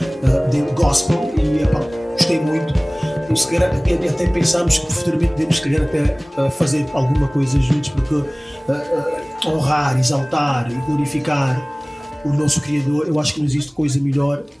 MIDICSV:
0, 0, Header, 1, 5, 480
1, 0, Start_track
1, 0, Key_signature, -2, "major"
1, 0, Tempo, 550964
1, 1431, Time_signature, 4, 2, 24, 8
1, 12686, End_track
2, 0, Start_track
2, 0, Title_t, "Soft synth lead"
2, 0, Program_c, 0, 80
2, 1, Note_on_c, 0, 73, 88
2, 107, Note_off_c, 0, 73, 0
2, 242, Note_on_c, 0, 75, 99
2, 460, Note_off_c, 0, 75, 0
2, 475, Note_on_c, 0, 75, 107
2, 722, Note_on_c, 0, 77, 127
2, 735, Note_off_c, 0, 75, 0
2, 1192, Note_off_c, 0, 77, 0
2, 1198, Note_on_c, 0, 73, 102
2, 1440, Note_on_c, 0, 72, 110
2, 1453, Note_off_c, 0, 73, 0
2, 2394, Note_off_c, 0, 72, 0
2, 2404, Note_on_c, 0, 74, 102
2, 3081, Note_off_c, 0, 74, 0
2, 12686, End_track
3, 0, Start_track
3, 0, Title_t, "Clean electric guitar"
3, 0, Program_c, 1, 27
3, 0, Note_on_c, 1, 54, 81
3, 0, Note_on_c, 1, 61, 70
3, 0, Note_on_c, 1, 65, 72
3, 0, Note_on_c, 1, 70, 63
3, 231, Note_off_c, 1, 70, 0
3, 235, Note_on_c, 1, 70, 70
3, 471, Note_off_c, 1, 65, 0
3, 475, Note_on_c, 1, 65, 64
3, 710, Note_off_c, 1, 70, 0
3, 714, Note_on_c, 1, 68, 58
3, 835, Note_off_c, 1, 68, 0
3, 835, Note_on_c, 1, 70, 54
3, 954, Note_off_c, 1, 65, 0
3, 958, Note_on_c, 1, 65, 60
3, 1186, Note_off_c, 1, 61, 0
3, 1196, Note_on_c, 1, 61, 63
3, 1428, Note_off_c, 1, 54, 0
3, 1437, Note_on_c, 1, 58, 81
3, 1480, Note_off_c, 1, 70, 0
3, 1481, Note_off_c, 1, 61, 0
3, 1675, Note_on_c, 1, 62, 71
3, 1911, Note_off_c, 1, 65, 0
3, 1915, Note_on_c, 1, 69, 67
3, 2149, Note_on_c, 1, 72, 72
3, 2385, Note_off_c, 1, 69, 0
3, 2389, Note_on_c, 1, 69, 60
3, 2622, Note_off_c, 1, 72, 0
3, 2625, Note_on_c, 1, 72, 59
3, 2864, Note_off_c, 1, 69, 0
3, 2868, Note_on_c, 1, 69, 65
3, 3103, Note_off_c, 1, 62, 0
3, 3113, Note_on_c, 1, 62, 59
3, 3351, Note_on_c, 1, 53, 69
3, 3352, Note_off_c, 1, 58, 0
3, 3399, Note_off_c, 1, 62, 0
3, 3590, Note_off_c, 1, 69, 0
3, 3594, Note_on_c, 1, 69, 63
3, 3834, Note_on_c, 1, 63, 62
3, 4066, Note_off_c, 1, 69, 0
3, 4070, Note_on_c, 1, 69, 57
3, 4310, Note_off_c, 1, 72, 0
3, 4314, Note_on_c, 1, 72, 62
3, 4553, Note_off_c, 1, 69, 0
3, 4556, Note_on_c, 1, 69, 48
3, 4781, Note_off_c, 1, 63, 0
3, 4791, Note_on_c, 1, 63, 61
3, 5031, Note_off_c, 1, 72, 0
3, 5035, Note_on_c, 1, 72, 63
3, 5272, Note_off_c, 1, 53, 0
3, 5276, Note_on_c, 1, 53, 75
3, 5509, Note_off_c, 1, 69, 0
3, 5513, Note_on_c, 1, 69, 65
3, 5749, Note_off_c, 1, 63, 0
3, 5759, Note_on_c, 1, 63, 56
3, 5985, Note_off_c, 1, 69, 0
3, 5989, Note_on_c, 1, 69, 56
3, 6229, Note_off_c, 1, 72, 0
3, 6232, Note_on_c, 1, 72, 60
3, 6470, Note_off_c, 1, 69, 0
3, 6474, Note_on_c, 1, 69, 45
3, 6703, Note_off_c, 1, 63, 0
3, 6713, Note_on_c, 1, 63, 51
3, 6950, Note_off_c, 1, 72, 0
3, 6954, Note_on_c, 1, 72, 66
3, 7191, Note_on_c, 1, 58, 71
3, 7240, Note_off_c, 1, 63, 0
3, 7431, Note_off_c, 1, 69, 0
3, 7435, Note_on_c, 1, 69, 57
3, 7671, Note_on_c, 1, 62, 58
3, 7697, Note_off_c, 1, 72, 0
3, 7908, Note_off_c, 1, 69, 0
3, 7911, Note_on_c, 1, 69, 52
3, 8148, Note_on_c, 1, 70, 56
3, 8267, Note_off_c, 1, 70, 0
3, 8267, Note_on_c, 1, 72, 49
3, 8325, Note_off_c, 1, 53, 0
3, 8384, Note_off_c, 1, 69, 0
3, 8388, Note_on_c, 1, 69, 47
3, 8627, Note_off_c, 1, 62, 0
3, 8630, Note_on_c, 1, 62, 57
3, 8862, Note_off_c, 1, 72, 0
3, 8872, Note_on_c, 1, 72, 53
3, 9110, Note_off_c, 1, 58, 0
3, 9113, Note_on_c, 1, 58, 72
3, 9350, Note_off_c, 1, 69, 0
3, 9353, Note_on_c, 1, 69, 56
3, 9589, Note_off_c, 1, 62, 0
3, 9592, Note_on_c, 1, 62, 56
3, 9829, Note_off_c, 1, 69, 0
3, 9832, Note_on_c, 1, 69, 58
3, 10069, Note_off_c, 1, 72, 0
3, 10072, Note_on_c, 1, 72, 49
3, 10311, Note_off_c, 1, 69, 0
3, 10314, Note_on_c, 1, 69, 40
3, 10551, Note_off_c, 1, 62, 0
3, 10555, Note_on_c, 1, 62, 47
3, 10790, Note_off_c, 1, 72, 0
3, 10793, Note_on_c, 1, 72, 53
3, 11516, Note_off_c, 1, 72, 0
3, 11517, Note_off_c, 1, 58, 0
3, 11517, Note_off_c, 1, 62, 0
3, 11517, Note_off_c, 1, 69, 0
3, 12686, End_track
4, 0, Start_track
4, 0, Title_t, "Bassoon"
4, 0, Program_c, 2, 70
4, 0, Note_on_c, 2, 44, 80
4, 158, Note_off_c, 2, 44, 0
4, 230, Note_on_c, 2, 42, 109
4, 422, Note_off_c, 2, 42, 0
4, 464, Note_on_c, 2, 41, 112
4, 659, Note_off_c, 2, 41, 0
4, 718, Note_on_c, 2, 42, 87
4, 907, Note_off_c, 2, 42, 0
4, 949, Note_on_c, 2, 44, 107
4, 1142, Note_off_c, 2, 44, 0
4, 1196, Note_on_c, 2, 44, 85
4, 1386, Note_off_c, 2, 44, 0
4, 1434, Note_on_c, 2, 46, 117
4, 1624, Note_off_c, 2, 46, 0
4, 1672, Note_on_c, 2, 46, 98
4, 1863, Note_off_c, 2, 46, 0
4, 1915, Note_on_c, 2, 58, 91
4, 2105, Note_off_c, 2, 58, 0
4, 2156, Note_on_c, 2, 50, 98
4, 2345, Note_off_c, 2, 50, 0
4, 2396, Note_on_c, 2, 41, 96
4, 2632, Note_on_c, 2, 38, 91
4, 2645, Note_off_c, 2, 41, 0
4, 2823, Note_off_c, 2, 38, 0
4, 2875, Note_on_c, 2, 36, 102
4, 3065, Note_off_c, 2, 36, 0
4, 3119, Note_on_c, 2, 39, 92
4, 3307, Note_off_c, 2, 39, 0
4, 3354, Note_on_c, 2, 41, 98
4, 3640, Note_off_c, 2, 41, 0
4, 3715, Note_on_c, 2, 45, 66
4, 3808, Note_off_c, 2, 45, 0
4, 3835, Note_on_c, 2, 48, 83
4, 4025, Note_off_c, 2, 48, 0
4, 4073, Note_on_c, 2, 51, 84
4, 4264, Note_off_c, 2, 51, 0
4, 4316, Note_on_c, 2, 53, 103
4, 4505, Note_off_c, 2, 53, 0
4, 4562, Note_on_c, 2, 41, 78
4, 4941, Note_off_c, 2, 41, 0
4, 5034, Note_on_c, 2, 39, 81
4, 5224, Note_off_c, 2, 39, 0
4, 12686, End_track
5, 0, Start_track
5, 0, Title_t, "Drums"
5, 0, Note_on_c, 9, 42, 76
5, 3, Note_on_c, 9, 38, 97
5, 88, Note_off_c, 9, 42, 0
5, 90, Note_off_c, 9, 38, 0
5, 231, Note_on_c, 9, 36, 89
5, 232, Note_on_c, 9, 42, 84
5, 319, Note_off_c, 9, 36, 0
5, 320, Note_off_c, 9, 42, 0
5, 471, Note_on_c, 9, 42, 85
5, 559, Note_off_c, 9, 42, 0
5, 591, Note_on_c, 9, 42, 63
5, 678, Note_off_c, 9, 42, 0
5, 715, Note_on_c, 9, 42, 85
5, 719, Note_on_c, 9, 36, 108
5, 802, Note_off_c, 9, 42, 0
5, 806, Note_off_c, 9, 36, 0
5, 954, Note_on_c, 9, 42, 87
5, 958, Note_on_c, 9, 38, 116
5, 1041, Note_off_c, 9, 42, 0
5, 1045, Note_off_c, 9, 38, 0
5, 1195, Note_on_c, 9, 36, 92
5, 1195, Note_on_c, 9, 46, 64
5, 1282, Note_off_c, 9, 36, 0
5, 1282, Note_off_c, 9, 46, 0
5, 1434, Note_on_c, 9, 36, 120
5, 1435, Note_on_c, 9, 42, 113
5, 1521, Note_off_c, 9, 36, 0
5, 1522, Note_off_c, 9, 42, 0
5, 1569, Note_on_c, 9, 38, 37
5, 1656, Note_off_c, 9, 38, 0
5, 1676, Note_on_c, 9, 42, 71
5, 1763, Note_off_c, 9, 42, 0
5, 1921, Note_on_c, 9, 42, 73
5, 1923, Note_on_c, 9, 38, 114
5, 2008, Note_off_c, 9, 42, 0
5, 2011, Note_off_c, 9, 38, 0
5, 2152, Note_on_c, 9, 42, 75
5, 2239, Note_off_c, 9, 42, 0
5, 2398, Note_on_c, 9, 36, 102
5, 2403, Note_on_c, 9, 38, 57
5, 2485, Note_off_c, 9, 36, 0
5, 2490, Note_off_c, 9, 38, 0
5, 2637, Note_on_c, 9, 48, 89
5, 2724, Note_off_c, 9, 48, 0
5, 2756, Note_on_c, 9, 48, 69
5, 2843, Note_off_c, 9, 48, 0
5, 2877, Note_on_c, 9, 47, 85
5, 2964, Note_off_c, 9, 47, 0
5, 3116, Note_on_c, 9, 43, 109
5, 3203, Note_off_c, 9, 43, 0
5, 3236, Note_on_c, 9, 43, 97
5, 3323, Note_off_c, 9, 43, 0
5, 3354, Note_on_c, 9, 36, 102
5, 3356, Note_on_c, 9, 42, 96
5, 3441, Note_off_c, 9, 36, 0
5, 3443, Note_off_c, 9, 42, 0
5, 3486, Note_on_c, 9, 38, 35
5, 3573, Note_off_c, 9, 38, 0
5, 3592, Note_on_c, 9, 42, 67
5, 3680, Note_off_c, 9, 42, 0
5, 3712, Note_on_c, 9, 36, 81
5, 3800, Note_off_c, 9, 36, 0
5, 3837, Note_on_c, 9, 42, 64
5, 3840, Note_on_c, 9, 38, 87
5, 3924, Note_off_c, 9, 42, 0
5, 3927, Note_off_c, 9, 38, 0
5, 4072, Note_on_c, 9, 42, 67
5, 4073, Note_on_c, 9, 36, 80
5, 4159, Note_off_c, 9, 42, 0
5, 4160, Note_off_c, 9, 36, 0
5, 4313, Note_on_c, 9, 42, 81
5, 4400, Note_off_c, 9, 42, 0
5, 4555, Note_on_c, 9, 42, 76
5, 4560, Note_on_c, 9, 36, 96
5, 4642, Note_off_c, 9, 42, 0
5, 4647, Note_off_c, 9, 36, 0
5, 4677, Note_on_c, 9, 42, 45
5, 4764, Note_off_c, 9, 42, 0
5, 4794, Note_on_c, 9, 42, 86
5, 4798, Note_on_c, 9, 38, 90
5, 4881, Note_off_c, 9, 42, 0
5, 4885, Note_off_c, 9, 38, 0
5, 5032, Note_on_c, 9, 42, 77
5, 5034, Note_on_c, 9, 36, 75
5, 5119, Note_off_c, 9, 42, 0
5, 5121, Note_off_c, 9, 36, 0
5, 5273, Note_on_c, 9, 36, 110
5, 5273, Note_on_c, 9, 42, 92
5, 5360, Note_off_c, 9, 36, 0
5, 5360, Note_off_c, 9, 42, 0
5, 5404, Note_on_c, 9, 38, 35
5, 5491, Note_off_c, 9, 38, 0
5, 5507, Note_on_c, 9, 42, 60
5, 5594, Note_off_c, 9, 42, 0
5, 5753, Note_on_c, 9, 42, 66
5, 5755, Note_on_c, 9, 38, 90
5, 5840, Note_off_c, 9, 42, 0
5, 5843, Note_off_c, 9, 38, 0
5, 5987, Note_on_c, 9, 42, 68
5, 6074, Note_off_c, 9, 42, 0
5, 6229, Note_on_c, 9, 42, 70
5, 6235, Note_on_c, 9, 36, 86
5, 6316, Note_off_c, 9, 42, 0
5, 6323, Note_off_c, 9, 36, 0
5, 6470, Note_on_c, 9, 42, 84
5, 6557, Note_off_c, 9, 42, 0
5, 6589, Note_on_c, 9, 36, 83
5, 6676, Note_off_c, 9, 36, 0
5, 6708, Note_on_c, 9, 42, 78
5, 6712, Note_on_c, 9, 38, 98
5, 6795, Note_off_c, 9, 42, 0
5, 6799, Note_off_c, 9, 38, 0
5, 6948, Note_on_c, 9, 42, 74
5, 6949, Note_on_c, 9, 36, 75
5, 7035, Note_off_c, 9, 42, 0
5, 7037, Note_off_c, 9, 36, 0
5, 12686, End_track
0, 0, End_of_file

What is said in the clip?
uh, de gospel e epá, gostei muito. E, se calhar, até pensamos que futuramente devemos se calhar até fazer alguma coisa juntos porque honrar, exaltar e glorificar o nosso Criador, eu acho que não existe coisa melhor